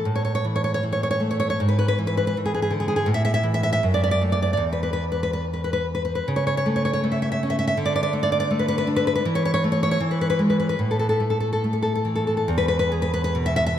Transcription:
0.05 1.56 A2 medium
0.15 0.23 C#5 medium
0.25 0.34 C#5 medium
0.35 0.45 C#5 medium
0.45 0.82 E3 soft
0.56 0.63 C#5 medium
0.64 0.73 C#5 medium
0.74 0.84 C#5 medium
0.83 1.56 E3 soft
0.93 1.02 C#5 medium
1.03 1.09 C#5 medium
1.11 1.21 C#5 medium
1.20 1.59 A3 soft
1.31 1.38 C#5 medium
1.40 1.49 C#5 medium
1.50 1.60 C#5 medium
1.60 3.06 G#2 medium
1.68 1.77 B4 medium
1.79 1.87 B4 medium
1.88 1.98 B4 medium
1.99 2.36 E3 soft
2.07 2.16 B4 medium
2.17 2.26 B4 medium
2.27 2.36 B4 medium
2.37 3.06 E3 soft
2.46 2.53 G#4 medium
2.54 2.61 G#4 medium
2.62 2.72 G#4 medium
2.70 3.08 D3 medium
2.80 2.87 G#4 medium
2.88 2.95 G#4 medium
2.96 3.07 G#4 medium
3.06 3.81 A2 medium
3.14 3.24 E5 medium
3.25 3.33 E5 medium
3.34 3.45 E5 loud
3.43 3.79 E3 medium
3.54 3.62 E5 medium
3.63 3.71 E5 medium
3.73 3.83 E5 medium
3.83 4.57 F#2 medium
3.94 4.02 D5 medium
4.04 4.10 D5 medium
4.11 4.22 D5 medium
4.22 4.59 A3 soft
4.32 4.41 D5 medium
4.42 4.52 D5 medium
4.53 4.64 D5 medium
4.57 6.21 E2 medium
4.73 4.82 B4 medium
4.83 4.92 B4 medium
4.93 5.04 B4 medium
5.12 5.22 B4 medium
5.23 5.32 B4 medium
5.33 5.44 B4 medium
5.53 5.63 B4 medium
5.64 5.72 B4 medium
5.73 5.85 B4 medium
5.95 6.04 B4 medium
6.05 6.14 B4 medium
6.15 6.27 B4 medium
6.28 7.74 C#3 medium
6.36 6.46 C#5 medium
6.47 6.56 C#5 medium
6.57 6.67 C#5 medium
6.66 7.02 A3 soft
6.76 6.84 C#5 medium
6.85 6.92 C#5 medium
6.93 7.04 C#5 medium
7.04 7.74 A3 soft
7.12 7.21 E5 medium
7.22 7.30 E5 medium
7.32 7.41 E5 medium
7.43 7.77 C#4 soft
7.50 7.58 E5 medium
7.59 7.66 E5 medium
7.67 7.77 E5 medium
7.77 9.20 D3 medium
7.86 7.94 D5 medium
7.96 8.02 D5 medium
8.03 8.13 D5 medium
8.13 8.49 A3 medium
8.23 8.31 D5 medium
8.32 8.39 D5 medium
8.40 8.50 D5 medium
8.51 9.20 A3 medium
8.59 8.67 B4 medium
8.68 8.77 B4 medium
8.78 8.87 B4 medium
8.87 9.24 D4 medium
8.96 9.06 B4 medium
9.07 9.14 B4 medium
9.15 9.25 B4 medium
9.25 9.98 E3 medium
9.35 9.44 C#5 medium
9.45 9.53 C#5 loud
9.54 9.63 C#5 loud
9.64 9.97 A3 medium
9.72 9.81 C#5 medium
9.83 9.90 C#5 medium
9.91 10.00 C#5 loud
10.00 10.76 E3 medium
10.11 10.20 B4 medium
10.21 10.29 B4 medium
10.30 10.39 B4 medium
10.39 10.75 G#3 medium
10.50 10.58 B4 medium
10.60 10.68 B4 medium
10.69 10.79 B4 medium
10.79 12.44 A2 medium
10.91 10.98 A4 medium
10.99 11.08 A4 medium
11.09 11.20 A4 medium
11.20 11.63 A3 soft
11.30 11.39 A4 medium
11.40 11.51 A4 medium
11.53 11.63 A4 medium
11.64 12.45 A3 soft
11.73 11.81 A4 soft
11.82 11.94 A4 medium
11.95 12.06 A4 medium
12.05 12.48 E3 soft
12.15 12.26 A4 medium
12.27 12.36 A4 medium
12.37 12.48 A4 medium
12.48 13.78 E2 medium
12.58 12.67 B4 medium
12.68 12.78 B4 medium
12.79 12.92 B4 medium
12.92 13.77 G#4 medium
13.02 13.12 B4 medium
13.14 13.23 B4 medium
13.24 13.36 B4 medium
13.35 13.78 B2 medium
13.46 13.55 E5 medium
13.56 13.65 E5 medium
13.66 13.78 E5 loud

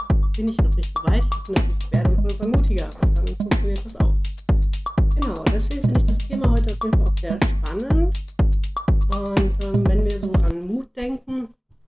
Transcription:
0.10 kick loud
0.34 open hi-hat medium
0.47 shaker medium
0.59 kick loud
0.72 shaker soft
0.83 open hi-hat medium
0.96 high woodblock medium
0.96 shaker medium
1.07 kick loud
1.20 shaker soft
1.32 open hi-hat medium
1.32 high woodblock medium
1.45 shaker medium
1.56 kick loud
1.56 snare loud
1.69 shaker soft
1.81 open hi-hat medium
1.94 mid tom medium
1.94 high conga medium
1.94 shaker medium
2.05 kick loud
2.18 high conga medium
2.29 open hi-hat loud
2.42 high conga medium
2.42 shaker medium
2.54 kick loud
2.67 shaker soft
2.78 open hi-hat loud
2.91 shaker medium
3.03 kick loud
3.16 shaker soft
3.27 open hi-hat loud
3.40 high conga medium
3.40 shaker medium
3.51 kick loud
3.51 snare loud
3.64 shaker soft
3.76 open hi-hat loud
3.89 shaker medium
4.00 kick loud
4.25 open hi-hat loud
4.38 shaker medium
4.49 kick loud
4.62 shaker soft
4.73 open hi-hat loud
4.86 high woodblock medium
4.86 shaker medium
4.98 kick loud
5.11 shaker soft
5.22 open hi-hat loud
5.22 high woodblock medium
5.35 shaker medium
5.46 kick loud
5.46 snare loud
5.60 shaker soft
5.71 open hi-hat loud
5.84 mid tom medium
5.84 high conga medium
5.84 shaker medium
5.95 kick loud
6.08 open hi-hat soft
6.08 high conga medium
6.08 shaker soft
6.20 open hi-hat loud
6.33 high conga medium
6.33 shaker medium
6.44 kick loud
6.44 mid tom medium
6.57 open hi-hat soft
6.57 shaker soft
6.68 open hi-hat loud
6.81 high woodblock medium
6.81 shaker medium
6.93 kick loud
7.06 shaker soft
7.17 open hi-hat medium
7.30 high conga medium
7.30 shaker soft
7.42 kick loud
7.42 snare loud
7.55 shaker soft
7.66 open hi-hat medium
7.79 shaker medium
7.90 kick loud
8.15 open hi-hat loud
8.28 shaker soft
8.39 kick loud
8.52 shaker soft
8.64 open hi-hat medium
8.77 high woodblock medium
8.77 shaker medium
8.88 kick loud
9.01 shaker soft
9.12 open hi-hat medium
9.12 high woodblock medium
9.25 shaker soft
9.37 kick loud
9.37 snare loud
9.50 shaker soft
9.61 open hi-hat loud
9.74 mid tom medium
9.74 high conga medium
9.74 shaker medium
9.86 kick loud
9.99 high conga medium
10.10 open hi-hat medium
10.23 high conga soft
10.23 shaker medium
10.34 kick loud
10.47 shaker soft

